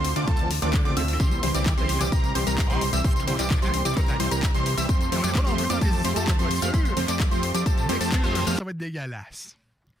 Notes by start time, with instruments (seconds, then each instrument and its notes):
Already playing: analog synth bass D2, supersaw synth D3 A3 C4 F4 C5, analog synth lead C6
0.04 open hi-hat
0.16 analog synth bass D2, supersaw synth D3 A3 C4 F4 D5, analog synth lead D6, closed hi-hat
0.27 analog synth bass D2, supersaw synth D3 A3 C4 F4 A4, analog synth lead A5, kick, closed hi-hat
0.39 closed hi-hat
0.51 open hi-hat
0.62 analog synth bass D2, supersaw synth D3 A3 C4 F4 D5, analog synth lead D6, closed hi-hat
0.74 kick, clap, closed hi-hat
0.85 analog synth bass D2, supersaw synth D3 A3 C4 F4 D5, analog synth lead D6, closed hi-hat
0.97 analog synth bass D2, supersaw synth D3 A3 C4 F4 E5, analog synth lead E6, open hi-hat
1.08 open hi-hat
1.20 analog synth bass C2, supersaw synth E3 G3 C4 G4 C5, analog synth lead C6, kick, closed hi-hat, tambourine
1.31 closed hi-hat, tambourine
1.43 analog synth bass C2, supersaw synth E3 G3 C4 G4 C5, analog synth lead C6, open hi-hat
1.54 analog synth bass C2, supersaw synth E3 G3 C4 G4 D5, analog synth lead D6, closed hi-hat, tambourine
1.66 kick, clap, closed hi-hat, tambourine
1.77 analog synth bass C2, supersaw synth E3 G3 C4 G4 C5, analog synth lead C6, closed hi-hat, tambourine
1.89 open hi-hat
2.01 analog synth bass C2, supersaw synth E3 G3 C4 G4 D5, analog synth lead D6, closed hi-hat, tambourine
2.12 analog synth bass C2, supersaw synth E3 G3 C4 G4 A#4, analog synth lead A#5, kick, closed hi-hat, tambourine
2.24 closed hi-hat, tambourine
2.35 analog synth bass C2, supersaw synth E3 G3 C4 G4 C5, analog synth lead C6, open hi-hat
2.47 analog synth bass C2, supersaw synth E3 G3 C4 G4 A#4, analog synth lead A#5, closed hi-hat, tambourine
2.58 kick, clap, closed hi-hat, tambourine
2.70 analog synth bass C2, supersaw synth E3 G3 C4 G4 C5, analog synth lead C6, closed hi-hat, tambourine
2.81 open hi-hat
2.93 analog synth bass C2, supersaw synth E3 G3 C4 G4 E5, analog synth lead E6, closed hi-hat, tambourine
3.04 analog synth bass C2, supersaw synth E3 G3 C4 G4 C5, analog synth lead C6, kick, closed hi-hat, tambourine
3.16 closed hi-hat, tambourine
3.27 analog synth bass C2, supersaw synth E3 G3 C4 G4 C5, analog synth lead C6, open hi-hat
3.39 analog synth bass C2, supersaw synth E3 G3 C4 G4 D5, analog synth lead D6, clap, closed hi-hat, tambourine
3.51 kick, clap, closed hi-hat, tambourine
3.62 analog synth bass C2, supersaw synth E3 G3 C4 G4 C5, analog synth lead C6, closed hi-hat, tambourine
3.74 open hi-hat
3.85 analog synth bass C2, supersaw synth E3 G3 C4 G4 D5, analog synth lead D6, closed hi-hat, tambourine
3.97 analog synth bass C2, supersaw synth E3 G3 C4 G4 A#4, analog synth lead A#5, kick, closed hi-hat, tambourine
4.08 closed hi-hat, tambourine
4.20 analog synth bass C2, supersaw synth E3 G3 C4 G4 C5, analog synth lead C6, open hi-hat
4.31 analog synth bass C2, supersaw synth E3 G3 C4 G4 A#4, analog synth lead A#5, closed hi-hat, tambourine
4.43 kick, clap, closed hi-hat, tambourine
4.54 analog synth bass C2, supersaw synth E3 G3 C4 G4 C5, analog synth lead C6, closed hi-hat, tambourine
4.66 open hi-hat
4.77 analog synth bass C2, supersaw synth E3 G3 C4 G4 E5, analog synth lead E6, open hi-hat, tambourine
4.89 analog synth bass F2, supersaw synth F3 A3 C4 G4, analog synth lead C6, kick, closed hi-hat, tambourine
5.01 closed hi-hat, tambourine
5.12 analog synth bass F2, supersaw synth F3 A3 C4 G4 C5, analog synth lead C6, open hi-hat
5.24 analog synth bass F2, supersaw synth F3 A3 C4 G4 D5, analog synth lead D6, closed hi-hat, tambourine
5.35 kick, clap, closed hi-hat, tambourine
5.47 analog synth bass F2, supersaw synth F3 A3 C4 G4 C5, analog synth lead C6, closed hi-hat, tambourine
5.58 open hi-hat
5.70 analog synth bass F2, supersaw synth F3 A3 C4 G4 D5, analog synth lead D6, closed hi-hat, tambourine
5.81 analog synth bass F2, supersaw synth F3 A3 C4 G4 A4, analog synth lead A5, kick, closed hi-hat, tambourine
5.93 closed hi-hat, tambourine
6.04 analog synth bass F2, supersaw synth F3 A3 C4 G4 C5, analog synth lead C6, open hi-hat
6.16 analog synth bass F2, supersaw synth F3 A3 C4 G4 A4, analog synth lead A5, closed hi-hat, tambourine
6.28 kick, clap, closed hi-hat, tambourine
6.39 analog synth bass F2, supersaw synth F3 A3 C4 G4 C5, analog synth lead C6, closed hi-hat, tambourine
6.51 open hi-hat
6.62 analog synth bass F2, supersaw synth F3 A3 C4 G4 F5, analog synth lead F6, closed hi-hat, tambourine
6.74 analog synth bass F2, supersaw synth F3 A3 C4 G4, analog synth lead C6, kick, closed hi-hat, tambourine
6.85 closed hi-hat, tambourine
6.97 analog synth bass F2, supersaw synth F3 A3 C4 G4 C5, analog synth lead C6, open hi-hat
7.08 analog synth bass F2, supersaw synth F3 A3 C4 G4 D5, analog synth lead D6, clap, closed hi-hat, tambourine
7.20 kick, clap, closed hi-hat, tambourine
7.31 analog synth bass F2, supersaw synth F3 A3 C4 G4 C5, analog synth lead C6, closed hi-hat, tambourine
7.43 open hi-hat
7.54 analog synth bass F2, supersaw synth F3 A3 C4 G4 D5, analog synth lead D6, closed hi-hat, tambourine
7.66 analog synth bass F2, supersaw synth F3 A3 C4 G4 A4, analog synth lead A5, kick, closed hi-hat, tambourine, reverse cymbal
7.78 closed hi-hat, tambourine
7.89 analog synth bass F2, supersaw synth F3 A3 C4 G4 C5, analog synth lead C6, open hi-hat
8.01 analog synth bass F2, supersaw synth F3 A3 C4 G4 A4, analog synth lead A5, closed hi-hat, tambourine
8.12 kick, clap, closed hi-hat, tambourine
8.24 analog synth bass F2, supersaw synth F3 A3 C4 G4 C5, analog synth lead C6, closed hi-hat, tambourine
8.35 open hi-hat
8.47 analog synth bass F2, supersaw synth F3 A3 C4 G4 F5, analog synth lead F6, open hi-hat, tambourine